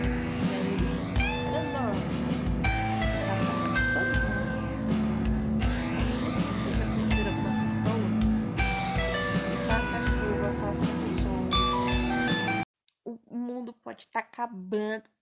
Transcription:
Already playing: E2 E3 G3 B3 E4
0.04 kick, open hi-hat
0.40 F#2, snare, open hi-hat
0.62 snare
0.79 kick, open hi-hat
1.16 E2, kick, open hi-hat
1.20 A5
1.54 open hi-hat
1.89 D2, snare
2.10 snare
2.30 snare
2.46 kick
2.64 A2 E3 A3 C4 E4 G5, kick, open hi-hat, crash
3.02 E5, kick, open hi-hat
3.21 D5
3.39 E2, snare, open hi-hat
3.76 C5, kick, open hi-hat
4.14 C2, kick, open hi-hat
4.52 open hi-hat
4.88 D2, snare, open hi-hat
5.25 kick, open hi-hat
5.60 E2 A2 E3 A3 C4 E4, kick, open hi-hat
5.99 kick, open hi-hat
6.35 C2, snare, open hi-hat
6.58 snare
6.74 kick, open hi-hat
7.11 G1 A5, kick, open hi-hat
7.48 open hi-hat
7.84 A1, snare, open hi-hat
8.21 kick, snare, open hi-hat
8.57 B1 E3 G3 B3 E4 G5, kick, crash
8.96 E5, kick, open hi-hat
9.14 D5
9.32 C2, snare, open hi-hat
9.70 B4, kick, open hi-hat
10.07 D2, kick, open hi-hat
10.44 open hi-hat
10.80 E2, snare, open hi-hat
11.18 kick, snare, open hi-hat
11.52 B2 E3 G3 B3 E4 D6, kick, open hi-hat
11.73 B5
11.88 A5, kick
11.92 open hi-hat
12.10 G5
12.28 A2 A5, snare, open hi-hat
12.48 G5, snare

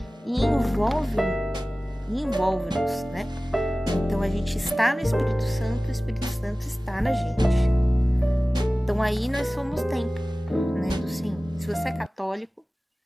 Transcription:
Already playing: E3 A#3 D4 G4 A#4 C5 D5 D#5 E5
0.37 G1 A#3 C4, brush sweep
0.41 G4 A4 A#4 F5
1.17 G4 A#4 E5
1.54 brush sweep, snare, hi-hat pedal
2.25 C#5
2.32 D5, snare
2.70 F1, brush sweep, snare
2.75 A4 D5 F5
3.53 G4 A4 E5
3.86 F3 A3, brush sweep, snare, hi-hat pedal
3.90 D4 G4
4.65 muted upright bass stroke, snare
4.71 D5
5.03 A1 A#4, brush sweep
5.12 G4 A4 C5
6.21 brush sweep, snare, hi-hat pedal
7.00 A1
7.05 F5
7.37 B1 D3 A3 B3, brush sweep, snare
7.41 F4 A4 E5
8.22 D5
8.55 brush sweep, snare, hi-hat pedal
8.60 A4
9.34 snare
9.39 B4
9.72 E2, brush sweep
9.76 G4 G#4 C5
10.50 D3 G#3 C4
10.55 E4
10.89 E2, brush sweep, snare, hi-hat pedal
11.73 F5

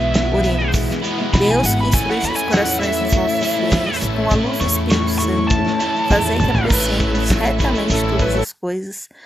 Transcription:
Already playing: B1 E2 B2 E3 G#3 B3 E4 G#4 B4 E5
0.14 E2 B2 E3 G#3 B3 E4, snare, closed hi-hat, shaker
0.43 E3 G#3 B3 E4, closed hi-hat, shaker
0.60 E3 G#3 B3 E4
0.74 kick, closed hi-hat, shaker
0.89 E3 G#3 B3 E4, snare
1.04 E2 B2 E3 G#3 B3 E4, closed hi-hat, shaker
1.18 E3 G#3 B3 E4
1.33 B1 E2 B2 E3 G#3 B3 E4 B5, kick, snare, closed hi-hat, shaker
1.48 E3 G#3 B3 E4 G#5, shaker
1.63 G#1 E3 G#3 B3 E4 F#5, closed hi-hat, shaker
1.80 B5
1.92 A1 A2 E3 A3 C#4 E4 A4 C#5 E5 G#5, kick, closed hi-hat, shaker
2.07 F#5, snare, shaker
2.22 E2 E3 A3 C#4 E4 B5, closed hi-hat, shaker
2.36 G#5, shaker
2.51 A2 E3 A3 C#4 E4 F#5, snare, closed hi-hat, shaker
2.80 E3 A3 C#4 E5, closed hi-hat, shaker
2.85 E4
2.98 A3 C#4 E4
3.10 kick, closed hi-hat, shaker
3.28 A3 C#4 E4
3.40 E3 A3 C#4, closed hi-hat, shaker
3.44 A2 E4
3.56 A3 C#4 E4
3.70 E2 A2 E3 A3 C#4 E4, kick, snare, closed hi-hat, shaker
3.86 A3 C#4 E4, shaker
4.01 A1 E3 A3 C#4 E4, closed hi-hat, shaker
4.30 A1 A2 E3 A3 C#4 E4 A4 C#5, kick, closed hi-hat, shaker
4.46 shaker
4.60 E2 E3 A3 C#4 E4 C#6, closed hi-hat, shaker
4.77 shaker
4.90 A2 E3 A3 C#4 E4 C#6, snare, closed hi-hat, shaker
5.06 shaker
5.18 E3 A3 C#4 C#6, closed hi-hat, shaker
5.23 E4
5.36 A3 C#4 E4
5.48 A5, kick, closed hi-hat, shaker
5.64 A3 C#4 E4, snare
5.80 A2 E3 A3 C#4 E4, closed hi-hat, shaker
5.95 A3 C#4 E4, shaker
6.10 E2 A2 E3 A3 C#4 E4, kick, snare, shaker
6.26 A3 C#4 E4
6.39 A1 E3 A3 C#4 E4, mid tom, shaker
6.44 B3 C4
6.49 D4 E4
6.55 F4 G4, floor tom, shaker
6.61 A4 B4
6.67 A1 A2 E3 A3 A#4 C5 D5, kick, crash, shaker
6.71 C#4 E4 A4 B4 C#5 E5
6.85 A3 C#4 E4
7.00 kick, closed hi-hat, shaker
7.15 A3 C#4 E4, closed hi-hat
7.29 A2 E3 A3 C#4 E4, kick, snare, closed hi-hat, shaker
7.44 closed hi-hat, shaker
7.59 A2 E3 A3 C#4 E4, kick, closed hi-hat, shaker
7.75 closed hi-hat
7.88 A1 A4, closed hi-hat, shaker
8.03 A3 C#4 E4
8.18 E3 A3 C#4 E4 B4, kick, closed hi-hat
8.33 A3 C#4 E4 A4

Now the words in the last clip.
Oremos. Deus que instruíste os corações dos vossos fiéis, com a luz do Espírito Santo, fazei que apreciemos retamente todas as coisas,